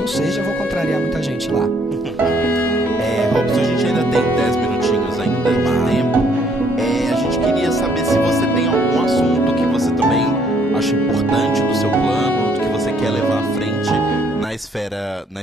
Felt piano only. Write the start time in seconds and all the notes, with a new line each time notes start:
Already playing: D#2 G#3 B3 F#4
0.14 C#2
0.83 G#3 B3 E4
1.49 G#3 B3 E4 G#4
2.19 E2 E5
2.44 B3
2.66 G#3
2.88 A3
3.10 G#3
3.18 D#5
3.31 B2
3.35 B4
3.49 B3 C#5
3.74 G#3
3.95 B2
4.15 E2 B4
4.38 B3
4.61 G#3
4.80 A3 G#4
5.04 G#3
5.26 B2
5.45 B3 B4
5.69 G#3
5.92 B2
6.14 A1 F#5
6.37 C#4
6.60 B3
6.82 C#4
7.02 B3
7.12 E5
7.24 E2
7.43 C#4 D#5
7.67 B3
7.88 E2
8.08 A1 C#5
8.31 C#4
8.53 B3
8.73 C#4 A4
8.95 B3
9.04 C#5
9.16 E2
9.37 C#4
9.60 B3
9.81 E2
10.02 C#2 A5
10.26 C#4
10.46 G#3
10.67 A3
10.88 G#3
11.09 G#2
11.29 C#4 G#5
11.52 G#3
11.73 G#2
11.93 C#2 F#5
12.16 C#4
12.36 G#3
12.58 A3
12.78 G#3
13.01 G#2
13.22 C#4 C#5
13.44 G#3
13.66 G#2
13.87 D#2 G#5
14.11 B3
14.32 G#3